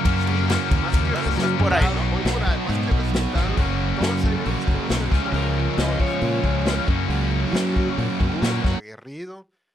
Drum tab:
CC |----------------|x---------------|----------------|----------------|
RD |x-x-x-x-x-x-----|----------------|----------------|----------------|
HH |----------------|----o---o---o---|o---o---o---o---|o---o---o---o---|
SD |----o-----o-o---|----o-------o-o-|----o-------o-o-|----o-------o---|
T2 |--------------o-|----------------|----------------|----------------|
FT |---------------o|----------------|----------------|----------------|
BD |o-----o-o-------|o-----o---o---o-|o-----o---o---o-|------o---o---o-|

CC |----------------|
RD |----------------|
HH |o---o---o---o---|
SD |----oo------o-o-|
T2 |----------------|
FT |----------------|
BD |------o---o---o-|